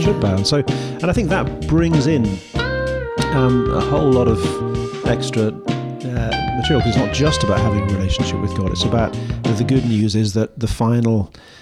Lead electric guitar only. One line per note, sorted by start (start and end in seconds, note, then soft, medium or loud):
0.00 0.64 G4 medium
2.59 3.04 C5 medium
3.04 3.18 A#4 medium
3.20 3.35 A#4 medium
3.37 3.80 G4 medium
3.81 5.65 G4 medium
6.33 6.62 G5 medium
6.64 6.79 F#5 medium
6.81 6.96 F5 medium
6.96 7.13 D#5 medium
7.13 7.25 C5 medium
7.27 9.10 C5 medium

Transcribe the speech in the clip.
should bow. And so, and I think that brings in um, a whole lot of extra uh, material because it's not just about having a relationship with God. It's about uh, the good news is that the final